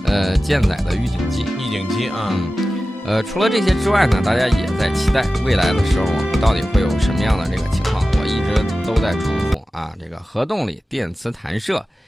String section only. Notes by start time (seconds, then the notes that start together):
Already playing: D5
0.08 E4 G5
1.19 F4 C6
2.58 E4 B4 B5
3.69 F4 D5 C6
4.52 G4 E5 D6
5.63 C5 F5
7.02 G4 E5 C6
8.13 C5 F5 D6
8.96 G4 E5 D6